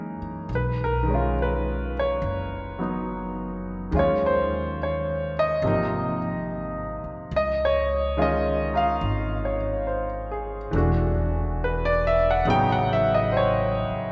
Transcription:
Already playing: F#2 E3 G#3 A#3 C#4 D#4 A#4
0.21 muted upright bass stroke
0.49 B1
0.55 B4
0.84 A#4
1.03 D#3
1.07 G#3 C#4
1.14 F4
1.42 B4
1.99 C#5
2.22 F#1
2.79 F#3 B3 D#4
3.91 D#2 D#3 G#3 C#4
3.96 F4 C#5
4.26 C5
4.83 C#5
5.39 D#5
5.62 G#1 C3 F3 A#3
5.68 D#4
7.04 muted upright bass stroke
7.31 C#2
7.36 D#5
7.65 C#5
8.17 D#3 G#3 C#4 F4
8.22 D#5
8.74 D#4 F4 F5
9.01 G#1
9.45 C#5
9.87 C5
10.31 G#4
10.71 E1 E3 A3 D4
10.76 F#4
11.64 B4
11.85 D5
12.07 E5
12.31 F#5
12.45 A1 C#3 F#3 B3 D#4
12.50 G5
12.72 F#5
12.93 E5
13.14 D#5
13.32 C5
13.37 C#5
13.90 muted upright bass stroke

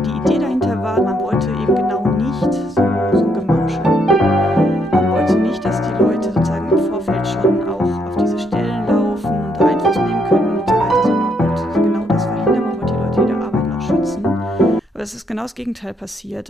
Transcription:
Already playing: D2
0.25 F#3 C4 D4 E4
0.61 G2
0.97 G3 B3 F#4
1.32 D2
1.68 G3 B3 F#4
2.05 D2
2.41 F3 C4 D4
2.77 G2 B3
3.12 F3 G3 A3 B3 E4
3.49 C2 E3
3.84 E3 A3 C4 D4 A4 A5
4.08 G4 G5
4.20 G1 G2
4.56 E3 A3 C4 D4
4.93 F#2 F#4 F#5
5.15 D4 D5
5.28 F#3 A3 E4
5.65 B1
6.00 G3 A3 B3 D#4
6.36 E2
6.71 G3 D4 E4
7.08 B1
7.44 G3 D4 E4
7.80 F2
8.16 G#3 D#4 F4
8.52 A#1
8.87 G#3 A#3 C4 D4
9.24 D#2
9.60 F3 G3 D4 D#4 A4 A5
9.85 G4 G5
9.96 A#1
10.31 F3 G3 D4 D#4
10.67 B1 A4 A5
10.80 A#5
10.90 B4 B5
11.03 A3 B3 D4
11.39 E2
11.74 G#3 D4 E4
12.10 A1
12.46 A3 B3 C4 G4
12.82 E1
13.17 A3 B3 C4 G4
13.53 D2
13.89 F3 C4 D4 E4
14.25 G2
14.59 F3 G3 A3 B3 E4

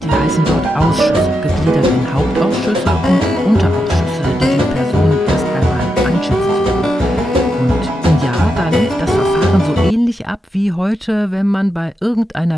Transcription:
Already playing: E3 A3 C#4 E4
0.09 B1 B2 D#3 F#3 A3 B3 C#4 A#5, kick, ride
0.13 F#4 B5
0.28 B2 F#3 A3 B3 F#4, muted upright bass stroke, snare, ride
0.45 A1 B2 D#3 G#3 A3 B3 F#4, snare, ride
0.62 B2 G#3 A3 B3 F#4 G5, muted upright bass stroke, snare, ride
0.79 G#1 B2 D#3 G#3 A3 B3 F#4 B5, kick, snare, ride
0.96 B2 D#3 G#3 A3 B3 C#4 F#4 D5, muted upright bass stroke, snare, ride
1.14 F#1 B2 D#3 F#3 A3 B3 F#4 D#5, snare, ride
1.30 B2 F#3 A3 B3 F#4, muted upright bass stroke, ride
1.48 E1 E2 B2 E3 G#3 B3 E4, kick, ride
1.65 E2 B2 E3 G#3 B3 E4, ride
1.82 G#1 E2 B2 C#3 E3 G#3 B3 E4, snare, ride
1.99 E2 C#3 E3 G#3 B3 E4, muted upright bass stroke, ride
2.16 B1 E2 C#3 E3 G#3 B3 E4, kick, snare, ride
2.33 E2 C#3 E3 G#3 B3 E4, muted upright bass stroke, snare, ride
2.50 G#1 E2 B2 E3 G#3 B3 E4, snare
2.63 snare
2.68 E2 B2 E3 G#3 B3 E4, muted upright bass stroke
2.75 snare
2.85 E2 B2 E3 G#3 B3 E4 E5 G#5 B5, kick, crash
3.02 E2 B2 E3 G#3 B3 C#4 E4 E5 G#5 B5, muted upright bass stroke, kick, ride
3.20 E2 G#2 B2 C#3 E3 G#3 B3 E4 E5 G#5 B5, snare, ride
3.36 E2 C#3 E3 G#3 B3 E4 E5 G#5 C#6, muted upright bass stroke, ride
3.53 E2 F#2 C#3 E3 G#3 B3 E4 E5 G#5 B5, kick, ride
3.70 E2 C#3 E3 G#3 B3 E4 E5 G#5 B5, snare, ride
3.88 E2 B2 E3 G#3 B3 E4 E5 G#5 B5, snare, ride
4.05 E2 B2 E3 G#3 B3 E4 E5 G#5 B5, muted upright bass stroke, ride
4.23 B2 D#3 F#3 A3 B3 F#4 D#5 F#5 B5, kick, ride
4.41 B2 F#3 A3 B3 C#4 F#4 D#5 F#5 B5, muted upright bass stroke, kick, ride
4.57 A2 B2 D#3 G#3 A3 B3 D4 F#4 D#5 F#5 B5, snare, ride
4.75 B2 G#3 A3 B3 F#4 D#5 F#5 B5, muted upright bass stroke, ride
4.92 F#2 B2 D#3 G#3 A3 B3 F#4 D#5 F#5 B5, kick, snare, ride
5.09 B2 G#3 A3 B3 F#4 D#5 F#5 B5, muted upright bass stroke, ride
5.26 C#2 B2 D#3 F#3 A3 B3 F#4 D#5 F#5 B5, snare, ride
5.44 B2 F#3 A3 B3 F#4 D#5 F#5 B5, muted upright bass stroke, ride
5.61 D#2 B2 D#3 F#3 A3 B3 F#4 D#5 F#5 B5, kick, snare, ride
5.79 B2 F#3 A3 B3 F#4 D#5 F#5 B5, kick, snare, ride
5.96 B1 B2 D#3 G#3 A3 B3 F#4 D#5 F#5 B5, snare, ride
6.13 B2 G#3 A3 B3 D4 F#4 D#5 F#5 B5, muted upright bass stroke, ride
6.29 A1 B2 D#3 G#3 A3 B3 F#4 G4 D#5 F#5 B5, kick, ride
6.47 B2 G#3 A3 B3 F#4 D#5 F#5 A5, muted upright bass stroke, snare, ride
6.64 A#1 B2 D#3 F#3 A3 B3 F#4 D#5 F#5 B5, snare, ride
6.81 B2 F#3 A3 B3 D4 F#4 D#5 F#5 B5, muted upright bass stroke, ride
6.98 B1 E2 B2 E3 G#3 B3 E4 E5 G#5 B5, kick, snare, ride
7.15 E2 B2 E3 G#3 B3 E4 E5 G#5 B5, muted upright bass stroke, kick, ride
7.33 C#2 E2 B2 C#3 E3 G#3 B3 E4 E5 G#5 B5, snare, ride
7.50 E2 C#3 E3 G#3 B3 E4 E5 G#5 B5, muted upright bass stroke, ride
7.68 B1 E2 C#3 E3 G#3 B3 E4 E5 G#5 B5, kick, ride
7.85 E2 C#3 E3 G#3 B3 E4 E5 G#5 B5, muted upright bass stroke, ride
8.02 D#2 E2 B2 E3 G#3 B3 E4 E5 G#5 B5, snare, ride
8.18 E2 B2 E3 G#3 B3 E4 E5 G#5 B5, muted upright bass stroke, snare
8.33 E2 B2, snare
8.37 E2 B2 E3 G#3 B3 E4 E5 G#5 B5, kick, snare, ride
8.53 E2 B2 E3 G#3 B3 E4 E5 G#5 B5, muted upright bass stroke, kick, ride
8.71 E2 A2 B2 C#3 E3 G#3 B3 E4 E5 G#5 B5, snare, ride
8.88 E2 C#3 E3 G#3 B3 D4 E4 E5 G#5 B5, muted upright bass stroke, ride
9.06 E2 G#2 C#3 E3 G#3 B3 E4 G4 E5 G#5 B5, kick, ride
9.23 E2 C#3 E3 G#3 B3 E4 E5 G#5 B5, muted upright bass stroke, ride
9.41 E2 F#2 B2 E3 G#3 B3 E4 E5 G#5 B5, snare, ride
9.58 E2 B2 E3 G#3 B3 D4 E4 E5 G#5 B5, ride
9.76 E2 A2 E3 A3 B3 C#4 E4 E5 A5 C#6, kick, snare, ride

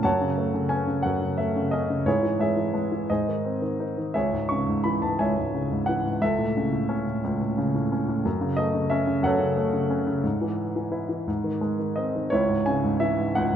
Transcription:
0.03 F#2 C#5 F#5 A5
0.21 C#3
0.38 A3
0.54 C#3
0.69 C#4 G#5
0.87 C#3
1.03 F#2 F#5
1.22 C#3
1.38 A3 E5
1.56 C#3
1.71 C#4 D#5
1.90 C#3
2.06 G#2 E4 G#4 C#5
2.23 E3
2.39 G#3 G#4 C#5 E5
2.56 E3
2.74 G#3
2.92 E3
3.10 G#2 G#4 C5 D#5
3.28 D#3
3.45 C4
3.62 D#3
3.80 D#4
3.98 D#3
4.14 C#2 G#4 C#5 E5
4.33 G#2
4.49 C#3 C#6
4.68 G#2
4.84 E3 B5
5.02 G#2 A5
5.19 C#2 C#5 E5 G#5
5.38 G#2
5.54 C#3
5.72 G#2
5.86 E3 F#5
6.05 G#2
6.21 C#2 A4 E5
6.38 A2
6.57 C#3
6.72 A2
6.89 C#4
7.07 A2
7.24 C#2
7.41 A2
7.58 C#3
7.75 A2
7.92 C#4
8.08 A2
8.25 F#2
8.41 C#3
8.57 A3 D#5
8.74 C#3
8.90 C#4 E5
9.07 C#3
9.23 F#2 A4 C#5 F#5
9.39 C#3
9.57 A3
9.73 C#3
9.90 C#4
10.07 C#3
10.23 G#2
10.41 E3
10.76 E3
10.92 E4
11.09 E3
11.28 G#2
11.44 D#3
11.61 G#3
11.79 D#3
11.96 C4 D#5
12.15 D#3
12.30 C#2 E4 C#5
12.49 G#2
12.66 C#3 G#5
12.84 G#2
13.00 E3 E5
13.19 G#2
13.35 C#2 F#5

